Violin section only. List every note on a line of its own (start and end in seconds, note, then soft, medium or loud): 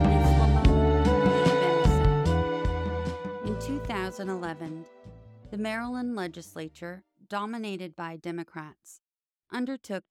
0.00 0.63 D4 medium
0.00 0.63 A#4 medium
0.00 0.63 G5 medium
0.64 2.21 C#4 medium
0.64 2.21 A4 medium
0.64 2.21 F#5 medium
2.24 3.42 D4 medium
2.24 3.42 B4 medium
2.24 3.42 F#5 medium
3.45 5.41 B3 medium
3.45 5.41 G4 medium
3.45 5.41 E5 medium
5.44 6.23 D4 medium
5.44 6.23 C#5 medium
5.44 6.23 F#5 medium
6.25 7.03 D4 medium
6.25 7.03 A#4 medium
6.25 7.03 F5 medium